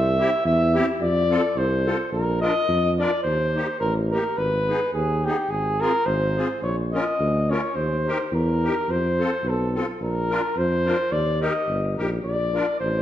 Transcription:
Already playing: C2 E5
0.19 C4 E4 G4
0.45 E2 E5
0.74 C4 E4 G4
1.00 F2 D5
1.30 C4 F4 A4
1.56 C2 C5
1.86 C4 F4 A4
2.12 A#1 A#4
2.41 D4 F4 A#4 D#5
2.68 F2
2.99 D4 F4 A#4 D5
3.23 D#2 C5
3.55 A#3 D#4 G4
3.80 A1 A#4
4.11 A#3 D#4 G4 A#4
4.37 G#1 B4
4.68 B3 D#4 G#4
4.93 D#2 G#4
5.24 B3 D#4 G4 G#4
5.49 G#1 G#4
5.81 C4 F4 G#4 A#4
6.06 G#1 C5
6.37 C4 F4 G#4
6.62 A#1 C#5
6.93 C#4 F4 A#4 D#5
7.19 D2
7.50 C#4 F4 A#4 C#5
7.75 D#2 C5
8.07 D#4 G4 A#4
8.25 C5
8.31 E2 A#4
8.64 D#4 G4 A#4
8.88 F2 C5
9.19 C4 F4 A4
9.44 B1
9.49 A4
9.74 C4 F4 A4
10.00 A#1
10.04 A#4
10.30 D4 F4 A#4
10.56 F2 C5
10.85 D4 F4 A#4
11.11 D#2 D5
11.41 D#4 G4 A#4 D#5
11.67 G1
11.97 A#1 D#4 G4 A#4
12.24 A#1 D5
12.54 D4 F4 A#4
12.80 A1 C5

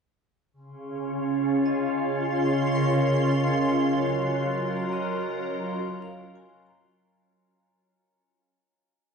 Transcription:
0.53 C#3 C6
0.71 C#4
1.02 F4
1.66 D#5
2.04 C6
2.75 A#4
3.08 C#5
3.40 D#5
3.83 F#3
4.42 A#4
4.93 D#5
6.02 F5
6.35 G#5
6.66 A#5

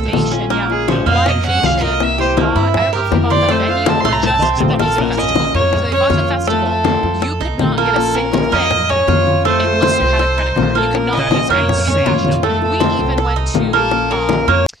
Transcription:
Already playing: A4
0.13 A#1 C3 F3 A3 C4 F4, high bongo, low bongo, high conga
0.31 A3 C4 C#4 F4, high bongo
0.50 F3 G#3 A#3 C#4 F4, high bongo, high conga
0.69 G#3 C#4 F4 G#4, high bongo, high conga
0.88 F3 G#3 C#4 F4 C5, high bongo, high conga
1.06 F2 G#3 A#3 C#4 F4 F5, high bongo, high conga
1.25 D#5, muted nylon-string guitar stroke, high bongo, high conga
1.44 C#4 F#5, high conga
1.62 C2 F3 G#3 C#4 F4, high bongo, low bongo, high conga
1.66 F5
1.81 G#3 C#4 F4 A#4 D#5, high bongo
2.00 C3 E3 A#3 C4 E4 E5, high bongo, high conga
2.18 A#3 C4 E4 G4 C5, high bongo, high conga
2.37 C3 E3 A#3 C4 E4, high bongo, high conga
2.55 G2 A#3 C4 E4, high bongo, high conga
2.74 E5, muted nylon-string guitar stroke, high bongo, high conga, low conga
2.93 G4 A#4, high conga
3.12 F2 C3 E3 A#3 C4 E4 A#4, high bongo, low bongo, high conga
3.30 A#3 C4 E4 D5, high bongo, high conga
3.49 C3 F3 A3 C4 F4 C5, high bongo, high conga
3.67 A3 C4 F4 F5, high bongo, high conga
3.86 C3 F3 A3 C4 F4 A5, high bongo, high conga
4.01 C2 C6
4.05 A3 C4 F4, high bongo, high conga
4.13 A#5
4.23 A5, muted nylon-string guitar stroke, high bongo, high conga
4.42 C4, low bongo, high conga
4.60 A#1 C3 F3 A3 C4 F4, low bongo, high conga
4.79 A3 C4 F4 A4 A#4, low bongo, high conga
4.98 F3 A#3 C#4 F4 A#4, high bongo, high conga
5.16 A#3 C#4 F4 D#5, high bongo, high conga
5.34 F3 A#3 C#4 F4, high bongo, high conga
5.54 F2 A#3 C#4 F4 C#5, high bongo, high conga
5.72 muted nylon-string guitar stroke, high bongo, high conga, low conga
5.92 C#4 C#5, high conga
6.09 F2 F3 A#3 C#4 F4, high bongo, low bongo, high conga
6.29 A#3 C#4 F4, high bongo
6.47 C3 D#3 A3 C4 F4 A4, high bongo, high conga
6.66 A3 C4 F4 A4, high bongo, high conga
6.84 C3 D#3 A3 C4 F4, high bongo, high conga
7.03 F2 A3 C4 F4, high bongo, high conga
7.21 A4, muted nylon-string guitar stroke, high bongo, high conga
7.40 C2 D#4, high conga
7.58 A#1 C3 D#3 A3 C4 F4, high bongo, low bongo, high conga
7.77 A3 A#3 C4 F4 A4, high bongo
7.96 F3 A#3 C#4 F4, high bongo
8.14 A#3 C#4 F4 A#4, high bongo, high conga
8.33 F3 A#3 C#4 F4, high bongo, high conga
8.52 F2 A#3 C#4 F4 D#5, high bongo, high conga
8.70 muted nylon-string guitar stroke, high bongo, high conga, low conga
8.89 C#4 C#5, high conga, low conga
9.08 F2 F3 A#3 C#4 F4, high bongo, low bongo, high conga
9.26 A#3 C#4 F4, high bongo, high conga
9.45 C3 D#3 A3 C4 F4 C5, high bongo, high conga
9.64 A3 C4 F4, high bongo, high conga
9.82 C3 D#3 A3 C4 F4, high bongo, high conga
10.00 C2 A3 F4, high bongo, high conga
10.19 A4, muted nylon-string guitar stroke, high bongo, high conga
10.38 D#4, high conga
10.56 A#1 C3 D#3 A3 C4 F4, high bongo, low bongo, high conga
10.75 A3 A#3 C4 F4 A4, high bongo
10.94 F3 A#3 C#4 F4 A#4, high bongo, high conga
11.12 A#3 C#4 F4 D#5, high bongo, high conga
11.31 F3 A#3 C#4 F4, high bongo, high conga
11.50 F2 A#3 C#4 F4 C#5, high bongo, high conga
11.69 muted nylon-string guitar stroke, high bongo, high conga, low conga
11.87 C#4 C#5, high conga, low conga
12.06 F2 F3 A#3 C#4 F4, high bongo, low bongo, high conga
12.25 A#3 C#4 F4, high bongo, high conga
12.43 C3 D#3 A3 C4 F4 A4, high bongo, high conga
12.62 A3 C4 F4 A4, high bongo, high conga
12.80 C3 D#3 A3 C4 F4, high bongo, high conga
12.99 C2 A3 C4 F4, high bongo, high conga
13.17 A4, muted nylon-string guitar stroke, high bongo, high conga
13.36 D#4, high conga
13.54 A#1 C3 D#3 A3 C4 F4, high bongo, low bongo, high conga
13.73 A#3 C4 F4 A4, high bongo
13.91 F3 A#3 C#4 F4, high bongo, high conga
14.10 A#3 C#4 F4 A#4, high bongo, high conga
14.29 F3 A#3 C#4 F4, high bongo, high conga
14.47 F2 A#3 C#4 F4 C#5, high bongo, high conga

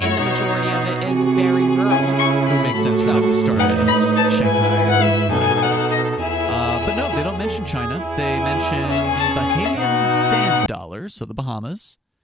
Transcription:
Already playing: F#2 E4 F#4 C#5
0.21 B2 D#4
1.06 C3 F#4 G#4
1.90 C#3 E4 G#5
2.19 C#6
2.47 B5
2.75 A2 F#4 A4
3.59 D#4 B4 F#5
3.88 B5
4.17 A5
4.44 G#2 E4 G#5
4.89 F#5
5.03 E5
5.32 B2 D#4 A4 G#5
5.62 F#5
5.91 D#5
6.21 E2 E4 G#4 E5
7.12 E4
7.43 A4
7.73 G#4
8.03 E2 E4 G#4
8.90 C#4 G#4 E5
9.07 G#5
9.20 A5
9.49 G#5
9.65 E5
9.78 B2 D#4 F#4 F#5

